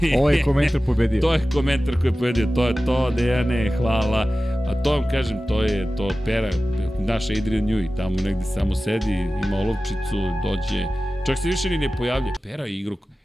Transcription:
Already playing: F#1 F#4 C#5 G#5 A5
0.27 B1 B3
0.68 closed hi-hat
0.90 B1
1.36 E5
1.51 closed hi-hat
1.93 E2, kick
2.35 B1, closed hi-hat
2.77 B1, cross-stick
3.18 closed hi-hat
4.02 closed hi-hat
4.22 B1
4.85 closed hi-hat
5.27 kick
5.48 B1
5.68 F#1, closed hi-hat
6.10 F#1, cross-stick
6.52 B1, closed hi-hat
6.94 F#1
7.35 closed hi-hat
7.44 G#5
7.56 F#1
7.73 A5
8.18 closed hi-hat
8.60 B1, kick
9.01 F#1, closed hi-hat
9.43 F#1, cross-stick
9.85 closed hi-hat
10.68 closed hi-hat
10.89 F#1
11.52 closed hi-hat
11.93 kick
12.14 F#1

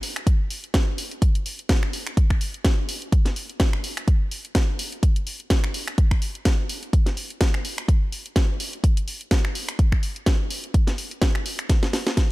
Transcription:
0.03 open hi-hat
0.16 finger snap, closed hi-hat
0.27 kick, closed hi-hat
0.50 open hi-hat
0.64 closed hi-hat
0.74 kick, snare, closed hi-hat
0.98 open hi-hat
1.11 closed hi-hat
1.22 kick, closed hi-hat
1.35 closed hi-hat
1.46 open hi-hat
1.59 closed hi-hat
1.69 kick, snare, closed hi-hat
1.83 finger snap
1.93 open hi-hat
2.07 finger snap, closed hi-hat
2.17 kick, closed hi-hat
2.30 finger snap, kick
2.41 open hi-hat
2.54 closed hi-hat
2.65 kick, snare, closed hi-hat
2.89 open hi-hat
3.02 closed hi-hat
3.12 kick, closed hi-hat
3.25 snare, closed hi-hat
3.36 open hi-hat
3.50 closed hi-hat
3.60 kick, snare, closed hi-hat
3.73 finger snap
3.84 open hi-hat
3.97 finger snap, closed hi-hat
4.08 kick, closed hi-hat
4.31 open hi-hat
4.45 closed hi-hat
4.55 kick, snare, closed hi-hat
4.79 open hi-hat
4.92 closed hi-hat
5.03 kick, closed hi-hat
5.16 closed hi-hat
5.27 open hi-hat
5.40 closed hi-hat
5.50 kick, snare, closed hi-hat
5.64 finger snap
5.74 open hi-hat
5.88 finger snap, closed hi-hat
5.98 kick, closed hi-hat
6.11 finger snap, kick
6.22 open hi-hat
6.35 closed hi-hat
6.45 kick, snare, closed hi-hat
6.69 open hi-hat
6.83 closed hi-hat
6.93 kick, closed hi-hat
7.06 snare, closed hi-hat
7.17 open hi-hat
7.30 closed hi-hat
7.41 kick, snare, closed hi-hat
7.54 finger snap
7.65 open hi-hat
7.78 finger snap, closed hi-hat
7.88 kick, closed hi-hat
8.12 open hi-hat
8.26 closed hi-hat
8.36 kick, snare, closed hi-hat
8.60 open hi-hat
8.73 closed hi-hat
8.84 kick, closed hi-hat
8.97 closed hi-hat
9.08 open hi-hat
9.21 closed hi-hat
9.31 kick, snare, closed hi-hat
9.45 finger snap
9.55 open hi-hat
9.69 finger snap, closed hi-hat
9.79 kick, closed hi-hat
9.92 finger snap, kick
10.03 open hi-hat
10.16 closed hi-hat
10.26 kick, snare, closed hi-hat
10.51 open hi-hat
10.64 closed hi-hat
10.74 kick, closed hi-hat
10.87 snare, closed hi-hat
10.98 open hi-hat
11.11 closed hi-hat
11.22 kick, snare, closed hi-hat
11.35 finger snap
11.46 open hi-hat
11.59 finger snap, closed hi-hat
11.69 kick, snare, closed hi-hat
11.83 snare, closed hi-hat
11.93 snare, open hi-hat
12.07 snare, closed hi-hat
12.17 kick, snare, closed hi-hat

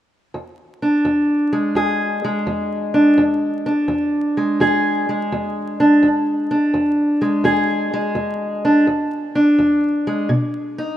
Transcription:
0.34 E2
0.82 D4
1.05 E2
1.53 G#3
1.75 E2 G#4
2.24 G#3
2.47 E2
2.94 D4
3.18 E2
3.66 D4
3.88 E2
4.37 G#3
4.60 E2 G#4
5.09 G#3
5.32 E2
5.80 D4
6.03 E2
6.51 D4
6.74 E2
7.22 G#3
7.44 E2 G#4
7.93 G#3
8.15 E2
8.65 D4
8.87 E2
9.35 D4
9.58 E2
10.07 G#3
10.29 B2
10.78 D#4

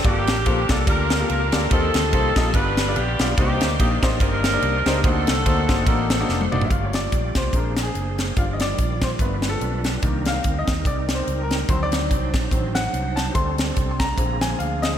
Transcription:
0.04 G1 G2 A#3 D4 F4 G4 A4 A#4 D5 F5 A5, kick, ride
0.27 A1, snare, ride
0.46 A#1 A#3 F4 G4 A4 C5, kick, ride
0.69 C2 A#3 F4 G4 A4 D5, kick, snare, ride
0.87 D2 A#3 D4 F4 G4 A4 A#4 D5, kick, ride
1.10 snare, ride
1.20 A#3 F4 G4 A4 F5
1.29 C#2 D4 F4 A#4, ride
1.52 D2 A#3 F4 G4 A4 D5, snare, ride
1.71 D#2 D#3 A#3 C4 D#4 F4 G4 A4 C5 D#5 C6, kick, ride
1.94 D2, snare, ride
2.13 C2 A#3 D#4 F4 G4 C5, kick, ride
2.36 A#1 A#3 D#4 F4 G4 D#5, kick, snare, ride
2.54 G1 G2 B3 D4 F4 G4 B4 D5 B5, kick, ride
2.77 snare, ride
2.88 B3 D4 F4 G4 D5
2.95 A#1 B3 D4 G4, ride
3.19 B1 B3 D4 F4 G4 D5, snare, ride
3.36 C2 C3 A#3 D4 D#4 G4 C5 C6, kick, ride
3.61 D2, snare, ride
3.80 A#1 A#3 D4 D#4 G4 D#5, kick, ride
4.03 A1 A#3 D4 D#4 G4 C5, kick, snare, ride
4.20 G1 A#3 D4 D#4 G4 A#4 C5, kick, ride
4.44 snare, ride
4.53 A#3 D4 D#4 G4 D5
4.62 C2, ride
4.86 C#2 A#3 D4 D#4 G4 C5, snare, ride
5.04 D2 D3 A#3 C4 D4 D#4 F#4 A4 C5 F#5 C6, kick, ride
5.27 C2, snare, ride
5.46 D2 A#3 D4 D#4 F#4 C5, kick, ride
5.69 G1 A#3 D4 D#4 F#4 C5, kick, snare, ride
5.87 A1 A#3 D4 D#4 F#4 A#4, kick, ride
6.10 snare, ride
6.20 A#3 D4 D#4 F#4 A4
6.29 F1, snare
6.41 high tom
6.52 F#1 A#3 D4 D#4 F#4 D5, mid tom
6.61 E5, floor tom
6.69 G1 G3 A3 A#3 F4 G4 D5 F5, kick, closed hi-hat
6.85 C#5
6.93 D5, snare, closed hi-hat
7.12 A#1, kick, closed hi-hat
7.35 C2 C5, kick, snare, closed hi-hat
7.53 A#1 G#3 A#3 C4 D4 G#4 A#4 C5, kick, closed hi-hat
7.77 snare, closed hi-hat
7.83 G#4
7.95 F#1, closed hi-hat
8.18 snare, closed hi-hat
8.36 G1 D#3 F3 G3 D4 F4 D5 F5, kick, closed hi-hat
8.53 D#5
8.60 D5, snare, closed hi-hat
8.78 A#1, kick, closed hi-hat
9.01 C5, kick, snare, closed hi-hat
9.19 G1 F3 G3 A3 B3 D4 B4, kick, closed hi-hat
9.42 snare, closed hi-hat
9.49 A4
9.61 B1, closed hi-hat
9.84 snare, closed hi-hat
10.03 C2 D#3 A#3 C4 D4 D#4 A#4, kick, closed hi-hat
10.25 F5, snare, closed hi-hat
10.44 D2, kick, closed hi-hat
10.59 D#5
10.67 D#2, kick, snare, closed hi-hat
10.85 C2 D5, kick, closed hi-hat
11.09 snare, closed hi-hat
11.15 C5
11.27 C#2, closed hi-hat
11.43 A#4
11.51 snare, closed hi-hat
11.68 D2 D#3 F#3 C4 D4 C5, kick, closed hi-hat
11.83 D5
11.92 snare, closed hi-hat
12.11 C2, kick, closed hi-hat
12.34 A#1, kick, snare, closed hi-hat
12.51 A1 D#3 F#3 C4, kick, closed hi-hat
12.75 F#5, snare, closed hi-hat
12.93 C2, closed hi-hat
13.16 A5, snare, closed hi-hat
13.33 D2 G3 A3 C4 D4 A4 C6, kick, closed hi-hat
13.58 snare, closed hi-hat
13.77 C2, kick, closed hi-hat
13.91 C6
14.00 A#5, kick, snare, closed hi-hat
14.17 A#1 D3 F3 G#3 A#3 C4 G#4, kick, closed hi-hat
14.41 G#5, snare, closed hi-hat
14.59 D2 F5, closed hi-hat
14.82 D#5, snare, closed hi-hat

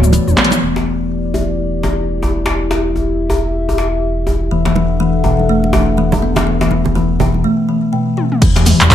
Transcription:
Already playing: D1 B3 F#4 C#5 D5
0.03 mid tom, cabasa
0.12 E3, closed hi-hat, muted conga, high conga, cabasa
0.27 E1, high tom, cabasa
0.36 B3, clap, closed hi-hat, mid tom, djembe tone, high conga
0.45 closed hi-hat
0.51 closed hi-hat, mid tom, muted conga, high conga, cabasa
0.62 E1 E4 G4 D5
0.76 djembe slap
1.34 djembe tone
1.83 djembe slap, djembe tone
2.23 djembe tone
2.46 djembe slap
2.57 E5
2.71 djembe slap
2.96 djembe tone
3.30 djembe tone
3.69 djembe tone
3.78 djembe slap
4.27 djembe tone
4.51 E1 E3 D4 A4 E5 F#5
4.65 E3, djembe slap
4.76 E3, muted conga, high conga
5.00 E3
5.24 B2, muted conga, djembe tone
5.39 high conga
5.49 A3
5.64 muted conga
5.73 E3, djembe slap, djembe tone
5.97 E3, muted conga
6.12 high conga, djembe tone, low conga
6.22 B3, high conga
6.36 djembe slap, muted conga, low conga
6.47 E3
6.61 E3, djembe slap
6.71 E3, muted conga, high conga
6.85 djembe tone, low conga
6.95 E3, djembe tone
7.19 B2, muted conga, djembe tone, low conga
7.34 high conga
7.44 A3
7.69 E3
7.93 B2
8.17 B2, high tom
8.32 mid tom
8.42 E1 E3 E4 G4 D5, kick, closed hi-hat, crash, high conga, cabasa
8.56 E3, closed hi-hat, djembe slap, cabasa
8.66 E3, mid tom, open hi-hat, muted conga, cabasa
8.81 E1, clap, closed hi-hat, high conga, cabasa
8.90 E3, kick, clap, closed hi-hat, cabasa

